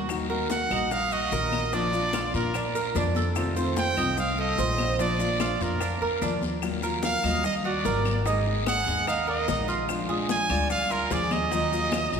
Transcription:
Already playing: upright bass D#2
0.09 nylon-string guitar D#3 A#3 D#4 F#4, high bongo, high conga, long guiro, claves, maracas
0.30 nylon-string guitar A#3 D#4 F#4, cuban tres A#4, high bongo, high conga
0.50 trumpet F#5, high bongo, high conga, short guiro, maracas
0.70 upright bass A#1, nylon-string guitar A#3 D#4 F#4, cuban tres D#5, high bongo, low conga, short guiro, claves, maracas
0.91 trumpet F5, muted nylon-string guitar stroke, high bongo, high conga, long guiro, maracas
1.11 cuban tres F#4, trumpet D#5, high conga, maracas
1.32 upright bass A#1, nylon-string guitar D#3 A#3 D#4 F#4, cuban tres A#4, high bongo, low bongo, short guiro, maracas
1.52 high bongo, high conga, short guiro, claves, maracas
1.72 nylon-string guitar F3 A#3 D4 F4, cuban tres D4, trumpet D5, high bongo, high conga, long guiro, maracas
1.93 nylon-string guitar A#3 D4 F4, high bongo, high conga, maracas
2.13 cuban tres F4, high bongo, high conga, short guiro, claves, maracas
2.34 upright bass A#2, nylon-string guitar A#3 D4 F4, trumpet A#4, high bongo, high conga, short guiro, maracas
2.54 cuban tres D4, muted nylon-string guitar stroke, high bongo, high conga, long guiro, claves, maracas
2.74 cuban tres A#4, high conga, maracas
2.94 upright bass F2, nylon-string guitar F3 A#3 D4 F4, cuban tres D4, high bongo, low bongo, high conga, short guiro, maracas
3.15 cuban tres A4, high bongo, high conga, short guiro, maracas
3.35 nylon-string guitar C3 D#3 A3 C4 F4, high bongo, high conga, long guiro, claves, maracas
3.56 nylon-string guitar D#3 A3 C4 F4, cuban tres C5, high bongo, high conga, maracas
3.77 trumpet G5, high bongo, high conga, short guiro, maracas
3.97 upright bass C2, nylon-string guitar D#3 A3 C4 F4, cuban tres D#5, high bongo, low conga, short guiro, claves, maracas
4.17 trumpet F5, muted nylon-string guitar stroke, high bongo, high conga, low conga, long guiro, maracas
4.38 cuban tres A4, trumpet D#5, high conga
4.58 upright bass A#1, nylon-string guitar D#3 A3 C4 F4, cuban tres C5, high bongo, low bongo, short guiro, maracas
4.78 high bongo, high conga, short guiro, claves, maracas
4.99 nylon-string guitar F3 A#3 D4 F4, cuban tres D4, trumpet D5, high bongo, high conga, long guiro, maracas
5.19 nylon-string guitar A#3 D4 F4, high bongo, high conga, maracas
5.40 cuban tres F4, high bongo, high conga, short guiro, claves, maracas
5.60 upright bass F2, nylon-string guitar A#3 D4 F4, trumpet A#4, high bongo, high conga, short guiro, maracas
5.80 cuban tres D4, muted nylon-string guitar stroke, high bongo, high conga, long guiro, claves, maracas
6.01 upright bass F2, cuban tres A#4, high conga
6.21 upright bass D#2, nylon-string guitar F3 A#3 D4 F4, cuban tres D4, high bongo, low bongo, high conga, short guiro, maracas
6.42 high bongo, high conga, short guiro, maracas
6.62 nylon-string guitar D#3 F#3 A#3 F4, high bongo, high conga, long guiro, claves, maracas
6.83 nylon-string guitar F#3 A#3 F4, cuban tres A#4, high bongo, high conga, maracas
7.03 trumpet F5, high bongo, high conga, short guiro, maracas
7.23 upright bass D#2, nylon-string guitar F#3 A#3 F4, cuban tres D#5, high bongo, low conga, short guiro, claves, maracas
7.44 trumpet D#5, muted nylon-string guitar stroke, high bongo, high conga, low conga, long guiro, maracas
7.64 cuban tres F#4, trumpet D5, high conga
7.84 upright bass G#1, nylon-string guitar D#3 F#3 A#3 F4, cuban tres A#4, high bongo, low bongo, high conga, short guiro, maracas
8.05 high bongo, high conga, short guiro, claves, maracas
8.26 nylon-string guitar D#3 G#3 D#4 G#4, cuban tres D#4, high bongo, high conga, long guiro, maracas
8.46 nylon-string guitar G#3 D#4 G#4, high bongo, high conga
8.66 cuban tres G#4, trumpet F#5, high bongo, high conga, short guiro, claves, maracas
8.87 upright bass D#2, nylon-string guitar G#3 D#4 G#4, high bongo, high conga, short guiro, maracas
9.07 cuban tres D#4, trumpet F5, muted nylon-string guitar stroke, high bongo, high conga, long guiro, claves, maracas
9.27 cuban tres A#4, trumpet D#5, high conga
9.48 upright bass A#1, nylon-string guitar D#3 G#3 D#4 G#4, cuban tres D#4, high bongo, low bongo, high conga, short guiro, maracas
9.68 cuban tres F4, high bongo, short guiro, maracas
9.88 nylon-string guitar F3 G#3 D4 F4, high bongo, high conga, long guiro, claves, maracas
10.09 nylon-string guitar G#3 D4 F4, cuban tres G#4, high bongo, high conga
10.29 trumpet G#5, high bongo, high conga, short guiro, maracas
10.49 upright bass D2, nylon-string guitar G#3 D4 F4, cuban tres D5, high bongo, low conga, short guiro, claves, maracas
10.70 trumpet F5, muted nylon-string guitar stroke, high bongo, high conga, low conga, long guiro, maracas
10.90 cuban tres F4, trumpet A#4, high conga, maracas
11.10 upright bass D#2, nylon-string guitar F3 G#3 D4 F4, cuban tres G#4, trumpet D5, high bongo, low bongo, short guiro, maracas
11.31 trumpet D#5, high bongo, high conga, short guiro, claves, maracas
11.51 nylon-string guitar D#3 F#3 A#3 F4, cuban tres D#4, high bongo, high conga, long guiro, maracas
11.72 nylon-string guitar F#3 A#3 F4, high bongo, high conga, maracas
11.92 high bongo, high conga, short guiro, claves, maracas
12.12 upright bass A#1, nylon-string guitar F#3 A#3 F4, high bongo, high conga, short guiro, maracas

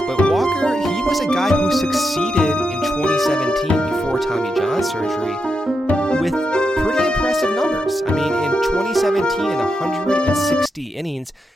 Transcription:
Already playing: felt piano F4
0.00 accordion C6
0.18 felt piano G4, accordion D6, frame drum
0.40 felt piano F4, accordion C6
0.62 felt piano D4, accordion A#5, frame drum
0.84 felt piano F4, accordion C6, frame drum
1.06 felt piano D4
1.28 felt piano C4, accordion D6, frame drum
1.50 felt piano D4, accordion D#6, frame drum
1.72 felt piano C4
1.94 felt piano D4, frame drum
2.16 felt piano F4, frame drum
2.37 felt piano D#4, frame drum
2.60 felt piano F4
2.82 felt piano D4
3.03 felt piano G4, accordion D5, frame drum
3.25 felt piano D#4
3.47 felt piano G4
3.69 felt piano D#4, accordion A#4, frame drum
3.91 felt piano F4
4.13 felt piano G4, accordion A#4
4.35 felt piano F4
4.56 felt piano G4, accordion G#4
4.77 felt piano F4, accordion A#4, frame drum
5.00 felt piano D#4, accordion G#4
5.22 felt piano F4, frame drum
5.44 felt piano D#4
5.66 felt piano C4
5.89 felt piano D4, accordion G4, frame drum
6.10 felt piano C4, accordion C5
6.32 felt piano D#4, accordion A#4
6.52 felt piano G4, accordion C5
6.76 felt piano D#4
6.96 felt piano F4, accordion D#5, frame drum
7.20 felt piano D#4
7.42 felt piano G4, accordion D5, frame drum
7.64 felt piano D#4
7.86 felt piano G4
8.08 felt piano D#4, accordion A#4, frame drum
8.30 felt piano F4
8.52 felt piano G4
8.74 felt piano F4
8.95 felt piano G4, accordion G#4
9.18 felt piano F4, accordion A#4, frame drum
9.39 felt piano D#4, accordion G4
9.61 felt piano F4, frame drum
9.84 felt piano D#4
10.06 felt piano C4, accordion D5
10.27 felt piano D4, frame drum
10.49 felt piano C4, frame drum

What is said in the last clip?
But Walker, he was a guy who succeeded in 2017 before Tommy John surgery with pretty impressive numbers. I mean, in 2017, in 160 innings,